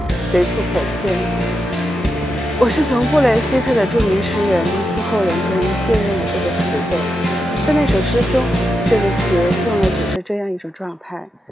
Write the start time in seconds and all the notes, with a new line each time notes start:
Already playing: F5
0.09 A#1 A#2 F3 A#3 D4 A#4 C5 D5 E5, kick, snare, crash
0.42 A#2 D3 F3 A#3 D4 D5, ride
0.74 A#2 F3 A#3 D4 D5 E5, snare, ride
1.06 A#1 A#2 F3 A#3 D4 F5, ride
1.38 A#2 F3 A#3 D4 D5 E5, snare, ride
1.72 F2 F3 E5, ride
2.03 D2 D3 F3 A3 D4 A4 D5 F5 E6, kick, snare, ride
2.14 F5
2.20 F5
2.28 F5
2.36 D3 F3 A3 D4 F5, ride
2.43 F5
2.51 F5
2.58 F5
2.65 D3 F5
2.69 F3 A3 D4 D5 A5, snare, ride
3.01 D2 D3 F3 A3 D4 G5, ride
3.34 D3 F3 A3 D4 E4 E5 A5, snare, ride
3.44 A5
3.51 A5
3.60 A5
3.67 E2 A5, ride
3.74 A5
3.80 A5
3.96 F2 C3 F3 A3 C4 A5
4.00 F3 F4 A4 D5 C6, kick, snare, ride
4.31 F2 C3 F3 A3 C4 A5, ride
4.63 F2 C3 F3 A3 C4 C5 G5, snare, ride
4.96 F2 C3 F3 A3 C4, ride
5.00 F5
5.28 F2 C3 F3 A3 C4 F4 D5 A5, snare, ride
5.62 C2 A3 G5, ride
5.94 F2 C3 F3 A3 C4 D5 F5, kick, snare, ride
6.04 F5
6.11 F5
6.19 F5
6.26 F2 C3 F3 A3 C4 F5, ride
6.34 F5
6.40 F5
6.49 F5
6.55 F2 F5
6.59 C3 F3 A3 C4 C5 G5, snare, ride
6.90 F2 C3 F3 A3 C4 A5, ride
7.23 F2 C3 F3 A3 C4 F4 D5 G5, snare, ride
7.34 G5
7.41 G5
7.48 G5
7.56 C2 A3 G5, ride
7.63 G5
7.72 G5
7.78 G5
7.88 A#1 A#2 F3 A#3 D4 A#4 D5 E5, kick, snare, crash
8.21 A#2 F3 A#3 D4 E5, snare, ride
8.53 A#2 F3 A#3 D4 D5 F5, snare, ride
8.86 A#1 A#2 F3 A#3 D4 G5, snare, ride
9.18 A#2 F3 A#3 D4 F4 F5 E6, snare, ride
9.28 F5
9.35 F5
9.43 F5
9.50 F2 A#3 F5, snare, ride
9.57 F5
9.65 F5
9.72 F5
9.79 D2 D3 F5, snare, ride
9.83 D3 F3 A3 D4 F4 C5 D5 E5, kick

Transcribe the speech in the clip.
随处可见。我是从布雷希特的著名诗人之后人中借用了这个词的。在那首诗中，这个词用来指示这样一种状态：